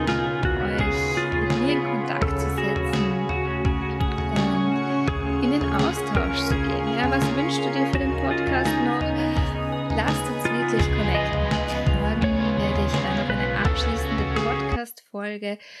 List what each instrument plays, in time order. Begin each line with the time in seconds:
Already playing: clean electric guitar C#3 F4, ambient pad G#4 C#5 F5 B5
0.07 electric slide guitar F4, clean electric guitar G#4, snare
0.25 clean electric guitar B3
0.43 electric slide guitar F#4, kick, floor tom
0.61 clean electric guitar B3
0.79 clean electric guitar C#3 G#4, electric slide guitar G#4, kick, floor tom
0.97 clean electric guitar F4
1.15 electric slide guitar F4, clean electric guitar G#4
1.32 clean electric guitar F4, floor tom
1.50 clean electric guitar G#4, snare
1.69 clean electric guitar B3
1.86 clean electric guitar F4
2.04 clean electric guitar B3
2.21 clean electric guitar C#3, ambient pad A3 C#4 F#5 G#5 C#6, electric slide guitar A4, kick, floor tom
2.39 clean electric guitar F#4
2.57 electric slide guitar F#4, clean electric guitar G#4
2.75 clean electric guitar F#4, floor tom
2.93 clean electric guitar G#4, snare
3.11 clean electric guitar C#4
3.29 clean electric guitar F#4, floor tom
3.47 clean electric guitar C#4
3.65 clean electric guitar C#3 G#4, kick, floor tom
3.82 clean electric guitar F#4
4.00 clean electric guitar G#4, kick
4.18 clean electric guitar F#4, floor tom
4.36 clean electric guitar G#4, snare
4.54 clean electric guitar C#4
4.72 clean electric guitar F#4
4.90 clean electric guitar C#4
5.07 clean electric guitar C#3 G#4, electric slide guitar G#4, ambient pad A#4 F5, kick, floor tom
5.26 clean electric guitar F4
5.44 clean electric guitar G#4
5.61 clean electric guitar F4, floor tom
5.79 clean electric guitar G#4, snare
5.97 clean electric guitar C#4
6.15 clean electric guitar F4, electric slide guitar A#4, kick, floor tom
6.33 clean electric guitar C#4
6.50 clean electric guitar C#3 G#4, electric slide guitar G#4, kick, floor tom
6.69 clean electric guitar F4
6.87 clean electric guitar G#4
7.04 clean electric guitar F4, floor tom
7.22 clean electric guitar G#4, snare
7.40 clean electric guitar C#4
7.58 clean electric guitar F4
7.76 clean electric guitar C#4
7.93 clean electric guitar C#3 G#4, electric slide guitar F#4, ambient pad B4 D#5 D#6, kick, floor tom
8.12 clean electric guitar D#4
8.30 electric slide guitar F4, clean electric guitar G#4
8.47 clean electric guitar D#4, floor tom
8.65 electric slide guitar D#4, clean electric guitar G#4, snare
8.84 clean electric guitar B3
9.01 clean electric guitar D#4, floor tom
9.19 clean electric guitar B3
9.37 clean electric guitar C#3 G#4, kick, floor tom
9.55 clean electric guitar D#4
9.72 clean electric guitar G#4
9.90 clean electric guitar D#4, floor tom
10.08 clean electric guitar G#4, snare
10.26 clean electric guitar B3
10.44 clean electric guitar D#4, electric slide guitar F4
10.62 clean electric guitar B3
10.77 fingered electric bass C#2, overdriven electric guitar C#3 F3 G#3, clean electric guitar C#3 G#4, electric slide guitar G#4, ambient pad F5 G#5 C#6, kick, floor tom
10.82 overdriven electric guitar B3 F4 G#4
10.98 clean electric guitar F4
11.15 clean electric guitar G#4, electric slide guitar D#5
11.32 fingered electric bass C#2, clean electric guitar F4, floor tom
11.51 clean electric guitar G#4, snare
11.70 clean electric guitar B3
11.86 fingered electric bass C#2, clean electric guitar F4, kick, floor tom
12.04 clean electric guitar B3
12.21 clean electric guitar C#3 G#4, overdriven electric guitar G#3 B3 F4, electric slide guitar C#5, kick, floor tom
12.27 overdriven electric guitar G#4
12.40 clean electric guitar F4
12.57 fingered electric bass D#2, clean electric guitar G#4
12.76 clean electric guitar F4, floor tom
12.92 overdriven electric guitar G#3 B3 F4, clean electric guitar G#4, snare
12.97 overdriven electric guitar G#4
13.12 clean electric guitar B3
13.29 fingered electric bass B1, clean electric guitar F4, electric slide guitar B4
13.47 clean electric guitar B3
13.59 electric slide guitar B4
13.64 fingered electric bass C#2, overdriven electric guitar C#3 A3 C#4 F#4, clean electric guitar C#3, ambient pad A3 F#5, electric slide guitar A4, kick, floor tom
13.83 clean electric guitar F#4
14.02 overdriven electric guitar C#4 F#4
14.18 clean electric guitar F#4, floor tom
14.36 electric slide guitar G#4, clean electric guitar G#4, snare
14.54 clean electric guitar C#4
14.71 fingered electric bass C#2, clean electric guitar F#4, floor tom